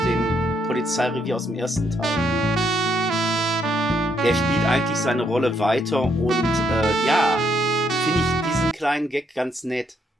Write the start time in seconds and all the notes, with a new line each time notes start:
Already playing: E3 A3 A4
0.03 B1
0.17 A3 D4
0.30 E1
0.71 D4
0.97 B2 D4
1.25 F#3
1.76 A1 A2 C#4
1.90 E4
2.03 D4 F#4
2.17 E2 C#4 G#4
2.32 E3 E4
2.43 A1
2.56 F#4
2.85 A3
3.10 A2 A3 E4
3.38 A3
3.63 A3 D4
3.90 A1 A2 E4
4.18 C#4, muted clean electric guitar stroke
4.29 E2
4.45 E3, muted clean electric guitar stroke
4.57 A1
4.99 A3
5.25 A2 C#4
5.39 E4
5.52 G#4
5.80 A3
6.04 E1 E3 E4
6.30 E4 F#4
6.43 B1 E4
6.58 A3 D4
6.69 E1
6.83 A4
7.10 D4
7.37 B2 E4 G#4
7.64 E4
7.89 D4 F#4
8.15 E1 E3 D4
8.43 D4 E4
8.54 B1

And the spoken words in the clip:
dem Polizeirevier aus dem ersten Teil. Der spielt eigentlich seine Rolle weiter und äh, ja, finde ich diesen kleinen Gag ganz nett.